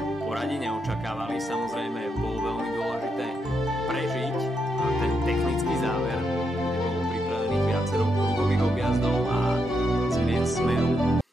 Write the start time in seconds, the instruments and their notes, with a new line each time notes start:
Already playing: harp G2 D3 G3, cello section G4
0.00 viola section D4, harp G4, violin section G4 D5, music box G5
0.10 harp D4
0.20 harp D5, music box E5
0.31 music box F5, harp G5
0.42 viola section D4, cello section E4, violin section G4 D5, harp D5, music box G5
0.64 harp D4, music box A5
0.75 harp G3
0.85 double bass section A#1, harp A#2, cello section D4
0.96 harp A#3
1.07 harp G3, music box G5
1.18 harp D4, music box F5
1.29 viola section D4, harp G4, violin section G4 D5, cello section A#4, music box G5
1.40 harp D4
1.51 harp D5, music box A5
1.62 harp G5, music box A#5
1.72 viola section D4, cello section G4, violin section G4 D5, harp D5, music box D6
1.84 harp G4
1.94 harp D4
2.05 harp G3
2.16 double bass section A#1, harp A#2, music box A#5
2.27 harp A#3
2.38 harp G3, music box A5
2.49 harp D4
2.59 viola section D4, harp G4, violin section G4 D5, cello section A#4, music box G5
2.71 harp D4
2.81 harp D5, music box E5
2.92 music box F5, harp G5
3.02 viola section D4, cello section G4, violin section G4 D5, harp D5, music box G5
3.14 harp G4
3.24 harp D4, music box A#5
3.35 harp G3, music box D6
3.45 double bass section C2, harp C3, cello section A4, music box C6
3.57 harp C4
3.67 music box A5
3.80 harp E4
3.88 viola section E4, violin section G4 C5, harp G4, music box G5
4.02 harp E4
4.10 music box E5, harp E5
4.23 music box F5, harp G5
4.33 viola section E4, cello section G4, violin section G4 C5, harp E5, music box G5
4.45 harp G4
4.56 harp E4, music box A5
4.67 harp G3, music box G5
4.77 double bass section D2, harp D3, viola section F4, violin section F4 A#4, music box A5
4.89 harp D4
5.00 harp F3, music box A#5
5.10 harp F4, music box C6
5.21 cello section F4, viola section F4, violin section F4 A#4, harp A#4, music box A#5
5.33 harp F4, music box G5
5.44 harp F5, music box F5
5.65 double bass section C2, harp C3, viola section C4, violin section E4 A#4, cello section G4, music box A5
5.77 harp G3
5.89 harp C4, music box G5
6.00 harp E4
6.11 double bass section F2, harp F3, viola section C4, violin section F4 A4, cello section A4, music box G5
6.23 harp C4
6.35 harp F4
6.57 viola section C4, violin section A4 C5, harp C5, music box F5
6.70 harp F5
6.80 violin section A#4
6.92 harp C6
7.02 clarinet A4, violin section A4 A5, music box A5
7.15 harp F5
7.25 violin section F4, harp C5
7.38 harp F4, violin section G4
7.48 double bass section G1, cello section G2, harp G2, viola section B3 D4, clarinet G4, violin section D5 G5, music box G5
7.70 viola section B3 D4, harp B3, clarinet B4, violin section D5 B5, music box B5
7.92 double bass section G1, cello section G2, viola section B3 D4, harp D4, clarinet A4, violin section D5 A5, music box A5
8.14 viola section B3 D4, clarinet G4, harp B4, violin section D5 G5, music box G5
8.35 double bass section G1, cello section G2, viola section B3 D4, harp D4, clarinet F#4, violin section D5 F#5, music box F#5
8.57 viola section B3 D4, clarinet E4, harp B4, violin section D5 E5, music box E5
8.79 double bass section B1, cello section B2, harp B2, viola section B3 D4, clarinet D4, violin section D5, music box D5
9.02 viola section B3 D4, harp B3, clarinet E4, violin section D5 E5, music box E5
9.13 clarinet F#4, violin section F#5, music box F#5
9.24 double bass section B1, cello section B2, viola section B3 D4, clarinet G4, violin section D5 G5, music box G5
9.45 viola section B3 D4, harp B4, violin section D5
9.67 double bass section B1, cello section B2, viola section B3 D4, clarinet F#4, violin section D5 F#5, music box F#5
9.90 viola section B3 D4, harp B4, violin section D5
10.11 double bass section E1, harp E2, cello section E2, viola section B3 G4, clarinet E4, violin section D5 E5, music box E5
10.32 harp G3, viola section B3 G4, clarinet G4, violin section D5 G5, music box G5
10.54 double bass section E1, cello section E2, viola section B3 G4, harp D4, clarinet F#4, violin section D5 F#5, music box F#5
10.75 viola section B3 G4, clarinet E4, harp B4, violin section D5 E5, music box E5
10.97 double bass section E1, cello section E2, viola section B3 G4, clarinet D4, violin section D5, music box D5